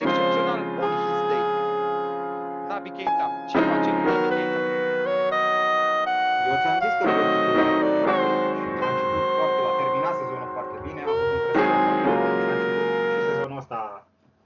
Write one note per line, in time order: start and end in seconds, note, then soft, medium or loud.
0.05 1.60 C#3 medium
0.05 1.61 F3 medium
0.05 1.61 G#3 medium
0.05 1.62 C4 medium
0.05 0.51 C5 loud
0.09 1.62 F4 medium
0.81 2.77 G#4 medium
3.07 3.53 G#5 medium
3.54 3.94 C#3 medium
3.54 3.94 F3 medium
3.54 3.95 G#3 medium
3.54 3.95 C4 medium
3.54 4.03 D#5 medium
3.58 3.96 D#4 loud
4.04 5.60 D#3 medium
4.04 5.61 F#3 medium
4.04 5.62 B3 medium
4.04 4.29 A#4 loud
4.09 5.62 F#4 medium
4.31 5.08 B4 loud
5.06 5.31 C#5 loud
5.32 6.02 D#5 loud
6.06 6.77 F#5 loud
6.81 7.08 F5 loud
7.04 7.45 D#3 medium
7.04 7.45 F#3 medium
7.04 7.46 A3 medium
7.04 7.46 C4 medium
7.04 7.84 D#5 loud
7.08 7.47 F#4 medium
7.54 7.94 D#3 medium
7.54 7.94 F#3 medium
7.54 7.95 A3 medium
7.54 7.95 C4 medium
7.58 7.96 D#4 medium
7.82 8.06 D5 medium
8.04 9.60 D#3 medium
8.04 9.61 F#3 medium
8.04 9.61 G#3 medium
8.04 9.62 C4 medium
8.04 8.51 C5 loud
8.08 9.62 F#4 medium
8.81 10.77 C5 loud
11.06 11.52 A#4 medium
11.54 11.94 D#3 medium
11.54 11.94 F#3 medium
11.54 11.95 G#3 medium
11.54 11.95 C4 medium
11.54 12.03 G#4 medium
11.54 11.96 G#4 loud
12.04 13.44 C#3 medium
12.04 13.44 F#3 medium
12.04 13.44 G#3 medium
12.04 13.44 A#3 medium
12.04 13.44 A#4 loud
12.09 13.44 F4 medium